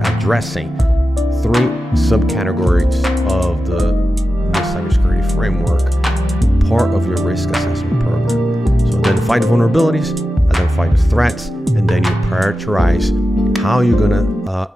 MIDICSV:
0, 0, Header, 1, 5, 480
1, 0, Start_track
1, 0, Key_signature, -1, "minor"
1, 0, Tempo, 750000
1, 508, Time_signature, 4, 2, 24, 8
1, 9260, End_track
2, 0, Start_track
2, 0, Title_t, "FM electric piano"
2, 0, Program_c, 0, 5
2, 0, Control_c, 0, 64, 127
2, 0, Note_on_c, 0, 53, 59
2, 0, Note_on_c, 0, 60, 51
2, 0, Note_on_c, 0, 62, 59
2, 0, Note_on_c, 0, 65, 71
2, 0, Note_on_c, 0, 77, 93
2, 506, Note_on_c, 0, 76, 92
2, 515, Control_c, 0, 64, 0
2, 516, Note_off_c, 0, 77, 0
2, 516, Note_on_c, 0, 64, 74
2, 517, Note_off_c, 0, 62, 0
2, 520, Note_off_c, 0, 53, 0
2, 521, Note_off_c, 0, 65, 0
2, 522, Note_off_c, 0, 60, 0
2, 618, Control_c, 0, 64, 127
2, 730, Note_off_c, 0, 76, 0
2, 735, Note_off_c, 0, 64, 0
2, 746, Note_on_c, 0, 74, 88
2, 756, Note_on_c, 0, 62, 67
2, 970, Note_off_c, 0, 74, 0
2, 975, Note_off_c, 0, 62, 0
2, 986, Note_on_c, 0, 74, 89
2, 997, Note_on_c, 0, 62, 69
2, 1226, Note_on_c, 0, 52, 59
2, 1227, Note_off_c, 0, 62, 0
2, 1231, Note_on_c, 0, 58, 54
2, 1235, Note_on_c, 0, 62, 64
2, 1464, Note_on_c, 0, 70, 89
2, 1468, Note_off_c, 0, 58, 0
2, 1476, Note_on_c, 0, 58, 65
2, 1482, Note_off_c, 0, 74, 0
2, 1696, Note_off_c, 0, 58, 0
2, 1703, Note_on_c, 0, 72, 87
2, 1713, Note_off_c, 0, 70, 0
2, 1717, Note_on_c, 0, 60, 71
2, 1935, Note_off_c, 0, 72, 0
2, 1936, Note_off_c, 0, 60, 0
2, 1943, Note_on_c, 0, 72, 95
2, 1956, Note_on_c, 0, 60, 76
2, 2365, Note_off_c, 0, 60, 0
2, 2380, Note_on_c, 0, 74, 74
2, 2398, Note_off_c, 0, 72, 0
2, 2402, Note_off_c, 0, 52, 0
2, 2406, Note_off_c, 0, 62, 0
2, 2422, Note_on_c, 0, 75, 101
2, 2425, Note_off_c, 0, 74, 0
2, 2428, Note_on_c, 0, 55, 60
2, 2431, Note_on_c, 0, 57, 53
2, 2434, Note_on_c, 0, 63, 66
2, 2436, Note_off_c, 0, 63, 0
2, 2436, Note_on_c, 0, 63, 84
2, 2437, Control_c, 0, 64, 0
2, 2562, Control_c, 0, 64, 127
2, 2754, Note_off_c, 0, 55, 0
2, 2756, Note_off_c, 0, 57, 0
2, 2879, Note_off_c, 0, 75, 0
2, 2887, Note_off_c, 0, 63, 0
2, 2901, Note_on_c, 0, 77, 99
2, 2916, Note_on_c, 0, 65, 72
2, 3599, Note_off_c, 0, 77, 0
2, 3606, Note_off_c, 0, 65, 0
2, 4104, Note_on_c, 0, 57, 62
2, 4108, Note_on_c, 0, 60, 53
2, 4112, Note_on_c, 0, 62, 62
2, 4117, Control_c, 0, 64, 0
2, 4226, Control_c, 0, 64, 127
2, 4339, Note_on_c, 0, 76, 114
2, 4352, Note_on_c, 0, 64, 88
2, 4573, Note_off_c, 0, 64, 0
2, 4580, Note_on_c, 0, 74, 93
2, 4586, Note_off_c, 0, 62, 0
2, 4591, Note_off_c, 0, 76, 0
2, 4593, Note_on_c, 0, 62, 76
2, 4801, Note_off_c, 0, 57, 0
2, 4803, Note_off_c, 0, 60, 0
2, 4811, Note_off_c, 0, 74, 0
2, 4814, Note_off_c, 0, 62, 0
2, 4819, Note_on_c, 0, 74, 98
2, 4832, Note_on_c, 0, 62, 82
2, 5278, Note_off_c, 0, 74, 0
2, 5284, Note_off_c, 0, 62, 0
2, 5296, Note_on_c, 0, 70, 93
2, 5310, Note_on_c, 0, 58, 71
2, 5532, Note_off_c, 0, 58, 0
2, 5538, Note_on_c, 0, 67, 87
2, 5550, Note_off_c, 0, 70, 0
2, 5552, Note_on_c, 0, 55, 67
2, 5766, Note_off_c, 0, 67, 0
2, 5773, Note_off_c, 0, 55, 0
2, 5777, Note_on_c, 0, 69, 94
2, 5791, Note_on_c, 0, 57, 67
2, 6013, Note_off_c, 0, 57, 0
2, 6018, Note_on_c, 0, 72, 91
2, 6030, Note_off_c, 0, 69, 0
2, 6032, Note_on_c, 0, 60, 72
2, 6254, Note_off_c, 0, 60, 0
2, 6259, Note_on_c, 0, 74, 90
2, 6264, Note_on_c, 0, 53, 55
2, 6268, Note_on_c, 0, 60, 54
2, 6271, Note_off_c, 0, 72, 0
2, 6272, Note_on_c, 0, 64, 64
2, 6274, Note_on_c, 0, 62, 72
2, 6277, Control_c, 0, 64, 0
2, 6385, Control_c, 0, 64, 127
2, 6718, Note_off_c, 0, 74, 0
2, 6725, Note_off_c, 0, 62, 0
2, 8161, Note_off_c, 0, 53, 0
2, 8163, Note_off_c, 0, 60, 0
2, 8165, Note_off_c, 0, 64, 0
2, 8182, Note_on_c, 0, 55, 106
2, 8186, Note_on_c, 0, 58, 103
2, 8190, Note_on_c, 0, 62, 103
2, 8193, Note_on_c, 0, 65, 102
2, 8195, Control_c, 0, 64, 0
2, 8198, Note_on_c, 0, 69, 120
2, 8296, Control_c, 0, 64, 127
2, 8423, Note_off_c, 0, 55, 0
2, 8425, Note_off_c, 0, 58, 0
2, 8427, Note_off_c, 0, 62, 0
2, 8428, Note_off_c, 0, 65, 0
2, 8431, Note_off_c, 0, 69, 0
2, 8550, Note_on_c, 0, 55, 73
2, 8554, Note_on_c, 0, 58, 69
2, 8558, Note_on_c, 0, 62, 69
2, 8562, Note_on_c, 0, 65, 69
2, 8565, Note_on_c, 0, 69, 85
2, 8791, Note_off_c, 0, 55, 0
2, 8793, Note_off_c, 0, 58, 0
2, 8795, Note_off_c, 0, 62, 0
2, 8797, Note_off_c, 0, 65, 0
2, 8798, Note_off_c, 0, 69, 0
2, 8899, Note_on_c, 0, 55, 89
2, 8902, Note_on_c, 0, 57, 63
2, 8907, Note_on_c, 0, 62, 80
2, 8910, Note_on_c, 0, 65, 74
2, 8915, Note_on_c, 0, 72, 94
2, 8944, Note_on_c, 0, 58, 78
2, 8950, Note_off_c, 0, 57, 0
2, 9260, Note_off_c, 0, 55, 0
2, 9260, Note_off_c, 0, 58, 0
2, 9260, Note_off_c, 0, 62, 0
2, 9260, Note_off_c, 0, 65, 0
2, 9260, Note_off_c, 0, 72, 0
2, 9260, End_track
3, 0, Start_track
3, 0, Title_t, "Analog synth pad"
3, 0, Program_c, 1, 89
3, 0, Note_on_c, 1, 50, 77
3, 0, Note_on_c, 1, 53, 89
3, 0, Note_on_c, 1, 57, 69
3, 0, Note_on_c, 1, 60, 70
3, 489, Note_off_c, 1, 60, 0
3, 490, Note_off_c, 1, 53, 0
3, 490, Note_off_c, 1, 57, 0
3, 508, Note_on_c, 1, 58, 69
3, 508, Note_on_c, 1, 64, 85
3, 510, Note_on_c, 1, 60, 68
3, 2403, Note_off_c, 1, 50, 0
3, 2409, Note_off_c, 1, 58, 0
3, 2409, Note_off_c, 1, 64, 0
3, 2410, Note_off_c, 1, 60, 0
3, 2427, Note_on_c, 1, 55, 67
3, 2427, Note_on_c, 1, 67, 82
3, 2428, Note_on_c, 1, 51, 77
3, 2428, Note_on_c, 1, 53, 71
3, 4091, Note_off_c, 1, 55, 0
3, 4092, Note_off_c, 1, 51, 0
3, 4106, Note_on_c, 1, 50, 78
3, 4107, Note_on_c, 1, 46, 73
3, 6246, Note_off_c, 1, 46, 0
3, 6271, Note_on_c, 1, 60, 68
3, 8161, Note_off_c, 1, 50, 0
3, 8162, Note_off_c, 1, 67, 0
3, 8163, Note_off_c, 1, 53, 0
3, 8170, Note_off_c, 1, 60, 0
3, 8188, Note_on_c, 1, 55, 67
3, 8189, Note_on_c, 1, 53, 71
3, 8189, Note_on_c, 1, 58, 66
3, 8189, Note_on_c, 1, 67, 84
3, 9260, Note_off_c, 1, 53, 0
3, 9260, Note_off_c, 1, 55, 0
3, 9260, Note_off_c, 1, 58, 0
3, 9260, Note_off_c, 1, 67, 0
3, 9260, End_track
4, 0, Start_track
4, 0, Title_t, "808-style bass"
4, 0, Program_c, 2, 38
4, 0, Note_on_c, 2, 45, 102
4, 250, Note_off_c, 2, 45, 0
4, 511, Note_on_c, 2, 36, 116
4, 970, Note_off_c, 2, 36, 0
4, 1230, Note_on_c, 2, 36, 101
4, 1460, Note_off_c, 2, 36, 0
4, 1709, Note_on_c, 2, 36, 109
4, 2403, Note_off_c, 2, 36, 0
4, 2430, Note_on_c, 2, 29, 116
4, 2890, Note_off_c, 2, 29, 0
4, 3149, Note_on_c, 2, 29, 100
4, 3609, Note_off_c, 2, 29, 0
4, 3629, Note_on_c, 2, 36, 103
4, 4089, Note_off_c, 2, 36, 0
4, 4107, Note_on_c, 2, 41, 100
4, 5042, Note_off_c, 2, 41, 0
4, 5067, Note_on_c, 2, 46, 103
4, 5529, Note_off_c, 2, 46, 0
4, 5547, Note_on_c, 2, 46, 111
4, 6242, Note_off_c, 2, 46, 0
4, 6639, Note_on_c, 2, 38, 109
4, 6877, Note_on_c, 2, 41, 99
4, 6887, Note_off_c, 2, 38, 0
4, 6982, Note_off_c, 2, 41, 0
4, 6988, Note_on_c, 2, 38, 98
4, 7218, Note_off_c, 2, 38, 0
4, 7469, Note_on_c, 2, 45, 111
4, 7929, Note_off_c, 2, 45, 0
4, 8189, Note_on_c, 2, 31, 111
4, 8649, Note_off_c, 2, 31, 0
4, 8908, Note_on_c, 2, 31, 99
4, 9138, Note_off_c, 2, 31, 0
4, 9260, End_track
5, 0, Start_track
5, 0, Title_t, "Drums"
5, 32, Note_on_c, 9, 42, 63
5, 36, Note_on_c, 9, 39, 108
5, 96, Note_off_c, 9, 42, 0
5, 100, Note_off_c, 9, 39, 0
5, 271, Note_on_c, 9, 42, 63
5, 335, Note_off_c, 9, 42, 0
5, 510, Note_on_c, 9, 36, 127
5, 511, Note_on_c, 9, 42, 62
5, 574, Note_off_c, 9, 36, 0
5, 575, Note_off_c, 9, 42, 0
5, 751, Note_on_c, 9, 42, 76
5, 815, Note_off_c, 9, 42, 0
5, 988, Note_on_c, 9, 42, 69
5, 996, Note_on_c, 9, 39, 112
5, 1052, Note_off_c, 9, 42, 0
5, 1060, Note_off_c, 9, 39, 0
5, 1470, Note_on_c, 9, 42, 74
5, 1534, Note_off_c, 9, 42, 0
5, 1708, Note_on_c, 9, 36, 94
5, 1709, Note_on_c, 9, 42, 44
5, 1772, Note_off_c, 9, 36, 0
5, 1773, Note_off_c, 9, 42, 0
5, 1790, Note_on_c, 9, 42, 48
5, 1854, Note_off_c, 9, 42, 0
5, 1870, Note_on_c, 9, 42, 53
5, 1934, Note_off_c, 9, 42, 0
5, 1948, Note_on_c, 9, 42, 56
5, 1955, Note_on_c, 9, 39, 116
5, 2012, Note_off_c, 9, 42, 0
5, 2019, Note_off_c, 9, 39, 0
5, 2029, Note_on_c, 9, 42, 62
5, 2093, Note_off_c, 9, 42, 0
5, 2109, Note_on_c, 9, 42, 73
5, 2173, Note_off_c, 9, 42, 0
5, 2191, Note_on_c, 9, 42, 71
5, 2255, Note_off_c, 9, 42, 0
5, 2430, Note_on_c, 9, 42, 61
5, 2494, Note_off_c, 9, 42, 0
5, 2671, Note_on_c, 9, 42, 81
5, 2735, Note_off_c, 9, 42, 0
5, 2908, Note_on_c, 9, 42, 71
5, 2916, Note_on_c, 9, 39, 110
5, 2972, Note_off_c, 9, 42, 0
5, 2980, Note_off_c, 9, 39, 0
5, 3148, Note_on_c, 9, 36, 94
5, 3212, Note_off_c, 9, 36, 0
5, 3388, Note_on_c, 9, 42, 72
5, 3452, Note_off_c, 9, 42, 0
5, 3629, Note_on_c, 9, 42, 43
5, 3693, Note_off_c, 9, 42, 0
5, 3708, Note_on_c, 9, 42, 49
5, 3772, Note_off_c, 9, 42, 0
5, 3787, Note_on_c, 9, 42, 53
5, 3851, Note_off_c, 9, 42, 0
5, 3866, Note_on_c, 9, 42, 57
5, 3873, Note_on_c, 9, 39, 114
5, 3930, Note_off_c, 9, 42, 0
5, 3937, Note_off_c, 9, 39, 0
5, 3946, Note_on_c, 9, 42, 64
5, 4010, Note_off_c, 9, 42, 0
5, 4027, Note_on_c, 9, 42, 72
5, 4091, Note_off_c, 9, 42, 0
5, 4107, Note_on_c, 9, 36, 110
5, 4107, Note_on_c, 9, 42, 67
5, 4171, Note_off_c, 9, 36, 0
5, 4171, Note_off_c, 9, 42, 0
5, 4347, Note_on_c, 9, 42, 58
5, 4411, Note_off_c, 9, 42, 0
5, 4588, Note_on_c, 9, 42, 80
5, 4652, Note_off_c, 9, 42, 0
5, 4826, Note_on_c, 9, 42, 71
5, 4833, Note_on_c, 9, 39, 109
5, 4890, Note_off_c, 9, 42, 0
5, 4897, Note_off_c, 9, 39, 0
5, 5309, Note_on_c, 9, 42, 78
5, 5373, Note_off_c, 9, 42, 0
5, 5546, Note_on_c, 9, 36, 95
5, 5547, Note_on_c, 9, 42, 42
5, 5610, Note_off_c, 9, 36, 0
5, 5611, Note_off_c, 9, 42, 0
5, 5627, Note_on_c, 9, 42, 47
5, 5691, Note_off_c, 9, 42, 0
5, 5707, Note_on_c, 9, 42, 53
5, 5771, Note_off_c, 9, 42, 0
5, 5788, Note_on_c, 9, 42, 58
5, 5795, Note_on_c, 9, 39, 117
5, 5852, Note_off_c, 9, 42, 0
5, 5859, Note_off_c, 9, 39, 0
5, 5868, Note_on_c, 9, 42, 67
5, 5932, Note_off_c, 9, 42, 0
5, 5947, Note_on_c, 9, 42, 70
5, 6011, Note_off_c, 9, 42, 0
5, 6029, Note_on_c, 9, 42, 66
5, 6093, Note_off_c, 9, 42, 0
5, 6268, Note_on_c, 9, 42, 59
5, 6332, Note_off_c, 9, 42, 0
5, 6509, Note_on_c, 9, 42, 78
5, 6573, Note_off_c, 9, 42, 0
5, 6639, Note_on_c, 9, 36, 98
5, 6703, Note_off_c, 9, 36, 0
5, 6746, Note_on_c, 9, 42, 72
5, 6754, Note_on_c, 9, 39, 120
5, 6810, Note_off_c, 9, 42, 0
5, 6818, Note_off_c, 9, 39, 0
5, 6988, Note_on_c, 9, 36, 96
5, 7052, Note_off_c, 9, 36, 0
5, 7229, Note_on_c, 9, 42, 77
5, 7293, Note_off_c, 9, 42, 0
5, 7470, Note_on_c, 9, 42, 67
5, 7534, Note_off_c, 9, 42, 0
5, 7607, Note_on_c, 9, 37, 98
5, 7671, Note_off_c, 9, 37, 0
5, 7710, Note_on_c, 9, 42, 65
5, 7715, Note_on_c, 9, 39, 114
5, 7774, Note_off_c, 9, 42, 0
5, 7779, Note_off_c, 9, 39, 0
5, 7950, Note_on_c, 9, 42, 68
5, 8014, Note_off_c, 9, 42, 0
5, 8188, Note_on_c, 9, 36, 114
5, 8252, Note_off_c, 9, 36, 0
5, 8676, Note_on_c, 9, 26, 107
5, 8740, Note_off_c, 9, 26, 0
5, 9260, End_track
0, 0, End_of_file